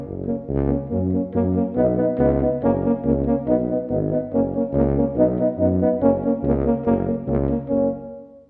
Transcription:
X:1
M:2/4
L:1/8
Q:1/4=141
K:F#
V:1 name="Euphonium"
z C z C | C C C C | D D D D | C C C C |
D D D D | C C C C | D D D D | C C C C |
C C C C | C z3 |]
V:2 name="Trombone"
z A, z A, | A, A, A, A, | B, B, B, B, | A, A, A, A, |
B, B, B, B, | A, A, A, A, | B, B, B, B, | A, A, A, A, |
A, A, A, A, | A, z3 |]
V:3 name="Tuba" clef=bass
F,,,2 C,,2 | F,,2 F,,2 | B,,,2 C,,2 | F,,,2 C,,2 |
B,,,2 G,,,2 | F,,,2 C,,2 | B,,,2 F,,2 | F,,,2 C,,2 |
F,,,2 C,,2 | F,,, z3 |]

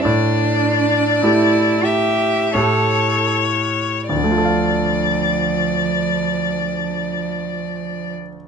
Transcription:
X:1
M:3/4
L:1/8
Q:1/4=41
K:Dm
V:1 name="Violin"
d3 e ^c2 | d6 |]
V:2 name="Cello"
D2 E G A z | F,6 |]
V:3 name="Grand piano"
A,,2 [A,EG]2 [A,,A,EG]2 | [D,,D,A,FAf]6 |]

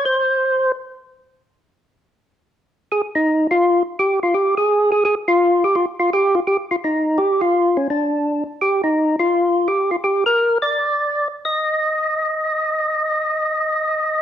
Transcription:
X:1
M:4/4
L:1/8
Q:"Swing" 1/4=169
K:Eb
V:1 name="Tonewheel organ"
c4 z4 | z8 | A E2 F2 z G F | G A2 A A F2 G |
F F G F G F E2 | G F2 _D =D3 z | G E2 F3 G F | G B2 d4 z |
e8- | e8 |]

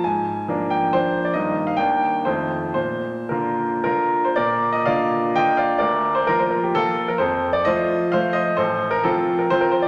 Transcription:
X:1
M:3/4
L:1/16
Q:1/4=129
K:Bb
V:1 name="Grand piano"
_a6 g2 c3 d | e3 f g4 c4 | c4 B4 [FB]3 c | [Bd]3 e [df]4 [eg]2 [df]2 |
[Bd]3 c B c B G [FA]3 B | [Ac]3 d [ce]4 [cf]2 [ce]2 | [Ac]3 B [FA]3 B c B c d |]
V:2 name="Grand piano"
_A,,4 [F,B,D]4 [F,B,D]4 | [G,,E,B,E]4 [E,,E,B,D]4 [F,,E,A,F]4 | B,,4 [D,B,F]4 [D,B,]4 | B,,4 [D,B,F]4 [D,B,F]4 |
D,,4 [F,B,F]4 [F,B,]4 | F,,4 [F,A,F]4 [F,A,F]4 | A,,,4 [F,C]4 [F,CF]4 |]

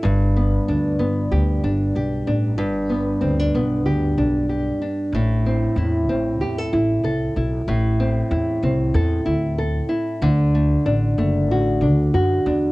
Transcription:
X:1
M:4/4
L:1/16
Q:"Swing 16ths" 1/4=94
K:G
V:1 name="Nylon-string guitar"
G,,2 B,2 D2 B,2 G2 D2 G2 D2 | G,,2 B,2 C D B,2 G2 D2 G2 D2 | A,,2 C2 E2 C2 G A E2 A2 E2 | A,,2 C2 E2 C2 A2 E2 A2 E2 |
D,2 A,2 D2 A,2 F2 D2 F2 D2 |]
V:2 name="Upright bass" clef=bass
G,,,4 D,,2 G,,,2 D,,2 G,,,2 B,,,2 A,,,2 | G,,,4 D,,2 B,,,2 D,,2 B,,,4 z2 | A,,,4 E,,2 A,,,2 E,,2 A,,,2 C,,2 B,,,2 | A,,,4 E,,2 C,,2 E,,2 D,,4 z2 |
D,,4 A,,,2 F,,,2 A,,,2 D,,2 F,,2 E,,2 |]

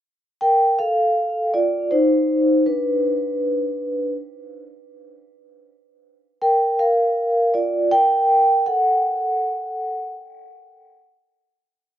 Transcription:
X:1
M:4/4
L:1/8
Q:"Swing 16ths" 1/4=80
K:Fmix
V:1 name="Vibraphone"
z [Bg] [Af]2 [Fd] [Ec]2 [D=B]- | [D=B]3 z4 z | z [Bg] [Bf]2 [Fd] [Bg]2 [A^f]- | [A^f]3 z4 z |]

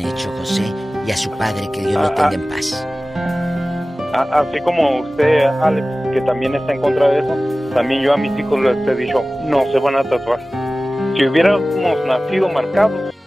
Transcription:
X:1
M:6/8
L:1/8
Q:3/8=46
K:Cm
V:1 name="Clarinet"
z6 | z6 | z6 | z6 |
G2 B =B2 c |]
V:2 name="Nylon-string guitar"
C, G, G e G E | C, F, F d F D | C, G, G e G E | C, A, A f A F |
C, G, [G,E] D, G, [G,F] |]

